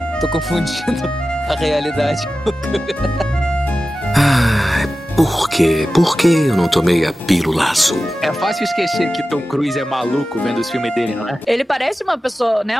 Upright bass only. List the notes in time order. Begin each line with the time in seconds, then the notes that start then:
Already playing: D#2
0.16 G#1
0.87 C2
1.22 C#2
1.92 G#1
2.30 C#2
2.99 G#1
3.32 C#2
4.04 G#1
4.37 C#2
5.08 G#1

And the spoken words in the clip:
Tô confundindo a realidade. Ah, por quê? Por que eu não tomei a pílula azul? É fácil esquecer que Tom Cruise é maluco vendo os filmes dele, não é? Ele parece uma pessoa, né?